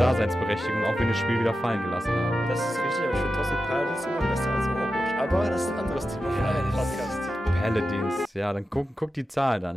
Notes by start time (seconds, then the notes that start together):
Already playing: F2 F3 C4 D4 A4
0.11 F4
0.26 F3 C4 D4 A4
0.62 F3 C4 D4 A4 C5
0.82 C4 D4 A4
0.96 G2 D3 G3 A#3 D4 A#4
1.00 G4
1.34 G3 A#3 D4 G4
1.52 G4
1.67 G4
1.72 G3 A#3 D4 G4
2.04 A#1 A#2 D3 F3 C4 D4 F4 A#4 D5
2.31 A#4
2.43 F3 C4 D4 A#4
2.59 F3 C4 D4 A#4 C5
2.74 F3 D4 C5
2.78 C4 A#4
3.10 G1 G2 D3 F3 B3 F4 G4 B4
3.47 F3 B3 F4
3.52 G4
3.65 E4 G4
3.70 F3 B3 F4
3.82 F3 B3 D4
3.87 F4 G4
4.02 E4
4.06 F3 B3 F4 G4
4.18 C2 D4 A#4
4.22 C3 G3 A#3 E4 G4
4.37 G4
4.55 G3 A#3 E4 G4
4.75 G4
4.92 G3 A#3 E4 G4 A4
5.20 G4
5.27 F2 F3 C4 F4
5.31 A3 F4 G4
5.64 A3 C4 D4 F4
5.68 G4
5.85 G1
6.01 A1 A3 C4 E4 F4 G4
6.20 C2 C4 F4 G4
6.36 C2 C3 E3 G3 C4 D4 G4
6.72 G3 C4 D4 G4 A4
6.91 G3 C4 D4 G4
7.08 G3 C4 D4 G4
7.27 G3 C4 D4 F4 G4
7.44 F2 F3 C4 F4 G#4
7.79 F3 C4 F4 G#4
8.01 C4 F4 G#4
8.16 F3 C4 F4 G#4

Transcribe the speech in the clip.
Daseinsberechtigung, auch wenn wir das Spiel wieder fallen gelassen haben. Das ist richtig, aber ich finde trotzdem Paladins immer noch besser als Overwatch. Aber das ist ein anderes Thema für Ja, einen anderen Podcast. Paladins, ja, dann guck, guck die Zahlen an.